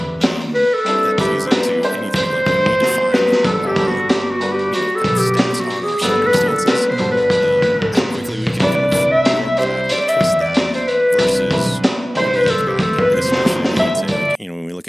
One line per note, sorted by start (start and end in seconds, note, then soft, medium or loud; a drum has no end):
0.00 0.35 E2 medium
0.00 0.31 G3 medium
0.00 0.31 C4 medium
0.00 0.32 D4 medium
0.00 0.32 E4 medium
0.00 0.32 B4 medium
0.21 snare loud
0.21 closed hi-hat medium
0.41 closed hi-hat soft
0.55 0.75 B4 loud
0.55 open hi-hat soft
0.74 1.19 A4 loud
0.84 1.13 G3 medium
0.84 1.13 C4 medium
0.84 1.14 D4 medium
0.84 1.14 E4 medium
0.84 1.14 A4 medium
0.84 closed hi-hat loud
1.17 1.72 G3 medium
1.17 1.73 C4 medium
1.17 1.73 D4 medium
1.17 1.73 E4 medium
1.17 1.48 G4 medium
1.17 1.74 B4 medium
1.17 kick medium
1.17 closed hi-hat medium
1.46 1.55 C5 medium
1.51 1.85 B4 medium
1.51 snare loud
1.51 closed hi-hat loud
1.82 2.89 G3 medium
1.82 2.89 C4 medium
1.82 2.89 D4 medium
1.82 2.90 E4 medium
1.82 2.90 C5 medium
1.82 closed hi-hat medium
2.14 3.15 C5 loud
2.14 kick loud
2.14 closed hi-hat loud
2.46 kick medium
2.46 closed hi-hat medium
2.66 kick medium
2.82 snare medium
3.13 3.47 B4 loud
3.13 snare loud
3.32 snare medium
3.43 4.70 G1 loud
3.43 3.71 G3 medium
3.43 3.71 B3 medium
3.43 3.72 D4 medium
3.43 3.72 F#4 medium
3.43 3.68 A4 medium
3.43 3.72 A4 medium
3.43 kick loud
3.43 closed hi-hat loud
3.67 3.89 G4 loud
3.75 4.30 G3 medium
3.75 4.31 B3 medium
3.75 4.31 D4 medium
3.75 4.32 F#4 medium
3.75 4.32 A4 medium
3.75 kick medium
3.75 closed hi-hat medium
3.87 4.11 F#4 loud
4.09 4.32 G4 medium
4.09 snare loud
4.09 closed hi-hat loud
4.31 4.54 F#4 medium
4.39 5.47 G3 medium
4.39 5.47 B3 medium
4.39 5.47 D4 medium
4.39 5.48 F#4 medium
4.39 5.48 B4 medium
4.39 closed hi-hat medium
4.53 4.74 G4 medium
4.59 closed hi-hat soft
4.74 4.97 F#4 medium
4.74 closed hi-hat loud
4.96 5.19 A4 medium
5.04 5.51 B1 medium
5.04 kick medium
5.04 closed hi-hat medium
5.18 5.62 G4 medium
5.37 snare loud
5.37 closed hi-hat medium
5.56 closed hi-hat medium
5.60 5.82 F#4 medium
5.70 closed hi-hat medium
5.82 6.05 G#4 medium
5.88 closed hi-hat medium
6.01 6.32 G1 medium
6.01 6.29 G3 medium
6.01 6.29 B3 medium
6.01 6.30 D4 medium
6.01 6.30 F#4 medium
6.01 6.28 A4 medium
6.01 6.30 B4 medium
6.01 closed hi-hat loud
6.27 6.49 B4 loud
6.33 6.51 F#1 medium
6.33 6.88 G3 medium
6.33 6.89 B3 medium
6.33 6.89 D4 medium
6.33 6.89 F#4 medium
6.33 6.90 A4 medium
6.33 kick medium
6.33 closed hi-hat medium
6.48 6.71 A4 loud
6.67 6.92 B4 medium
6.67 snare loud
6.67 closed hi-hat loud
6.90 7.11 C5 loud
6.98 7.62 G1 loud
6.98 8.05 G3 medium
6.98 8.05 B3 medium
6.98 8.06 D4 medium
6.98 8.06 F#4 medium
6.98 8.06 A4 medium
6.98 closed hi-hat medium
7.12 8.04 B4 loud
7.17 closed hi-hat soft
7.30 kick loud
7.30 closed hi-hat medium
7.62 7.96 A1 medium
7.62 kick medium
7.62 closed hi-hat medium
7.82 kick medium
7.95 8.29 G1 loud
7.95 snare loud
7.95 closed hi-hat medium
8.15 closed hi-hat medium
8.28 8.58 B1 loud
8.28 open hi-hat medium
8.47 kick loud
8.59 9.86 C2 loud
8.59 8.87 G3 medium
8.59 8.88 C4 medium
8.59 8.88 D4 medium
8.59 8.88 E4 medium
8.59 8.89 B4 medium
8.59 9.13 D5 loud
8.59 kick loud
8.59 closed hi-hat loud
8.91 9.47 G3 medium
8.91 9.47 C4 medium
8.91 9.48 D4 medium
8.91 9.48 E4 medium
8.91 9.48 B4 medium
8.91 kick medium
8.91 closed hi-hat medium
9.12 9.60 E5 loud
9.25 snare loud
9.25 closed hi-hat loud
9.56 10.63 G3 medium
9.56 10.63 C4 medium
9.56 10.64 D4 medium
9.56 10.64 E4 medium
9.56 10.64 G4 medium
9.56 9.93 C5 loud
9.56 closed hi-hat medium
9.89 10.10 D5 loud
9.89 closed hi-hat loud
10.09 10.43 E5 loud
10.21 10.67 E2 loud
10.21 kick medium
10.21 closed hi-hat medium
10.41 10.73 D5 loud
10.54 snare loud
10.54 closed hi-hat medium
10.74 10.89 C5 medium
10.74 closed hi-hat medium
10.88 11.52 B4 medium
10.88 closed hi-hat medium
11.18 11.48 C2 loud
11.18 11.45 G3 medium
11.18 11.46 C4 medium
11.18 11.46 D4 medium
11.18 11.47 E4 medium
11.18 11.47 B4 medium
11.18 closed hi-hat loud
11.50 11.68 B1 medium
11.50 12.05 G3 medium
11.50 12.05 C4 medium
11.50 12.06 D4 medium
11.50 12.06 E4 medium
11.50 12.06 B4 medium
11.50 kick medium
11.50 closed hi-hat medium
11.84 snare loud
11.84 closed hi-hat loud
12.14 12.74 C2 loud
12.14 13.21 G3 medium
12.14 13.22 C4 medium
12.14 13.22 D4 medium
12.14 13.22 E4 medium
12.14 13.23 C5 medium
12.14 closed hi-hat medium
12.19 12.38 C5 loud
12.34 12.52 B4 loud
12.34 closed hi-hat soft
12.46 12.70 A4 loud
12.46 kick loud
12.46 closed hi-hat loud
12.68 12.81 G4 medium
12.79 13.14 D2 loud
12.79 13.02 A4 medium
12.79 kick medium
12.79 closed hi-hat medium
12.99 13.16 B4 loud
12.99 kick loud
13.13 13.42 F1 medium
13.13 13.78 C5 loud
13.32 snare medium
13.45 13.74 F#1 loud
13.45 snare loud
13.64 snare medium
13.76 14.35 G1 medium
13.76 14.35 G3 medium
13.76 14.35 B3 medium
13.76 14.35 D4 medium
13.76 14.35 F#4 medium
13.76 14.35 A4 medium
13.76 13.93 E5 loud
13.76 kick loud
13.76 closed hi-hat loud
14.08 14.35 D5 loud
14.08 kick medium
14.08 closed hi-hat medium